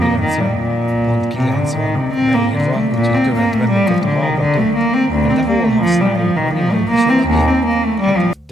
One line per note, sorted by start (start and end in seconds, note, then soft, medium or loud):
0.01 0.20 A#3 medium
0.21 0.40 D#3 soft
0.40 0.60 G3 soft
0.58 1.35 A#2 medium
1.37 1.56 C3 soft
1.55 1.75 D3 soft
1.75 1.94 D#3 soft
1.95 2.15 C3 soft
2.13 2.33 C4 medium
2.34 2.54 A#3 medium
2.55 2.74 D3 soft
2.75 2.95 A3 soft
2.95 3.14 A#2 medium
3.14 3.33 C4 medium
3.35 3.52 A#3 medium
3.53 3.70 A3 medium
3.70 3.87 G3 medium
3.88 4.05 F3 medium
4.05 4.22 D3 soft
4.22 4.40 D#3 medium
4.40 4.58 D3 medium
4.57 4.75 A3 medium
4.76 4.93 A#3 medium
4.94 5.11 C4 medium
5.12 5.29 D2 medium
5.30 5.47 C4 medium
5.47 5.64 A#3 medium
5.65 5.82 A3 medium
5.81 5.99 F3 medium
6.01 6.18 G3 medium
6.18 6.35 F3 soft
6.36 6.54 D#3 medium
6.54 6.71 F3 medium
6.72 6.90 A3 medium
6.91 7.08 A#3 medium
7.09 7.28 C4 medium
7.27 7.46 D#2 medium
7.48 7.65 C4 medium
7.66 7.82 A#3 medium
7.84 8.01 A3 medium
8.00 8.17 G3 medium
8.17 8.33 F3 medium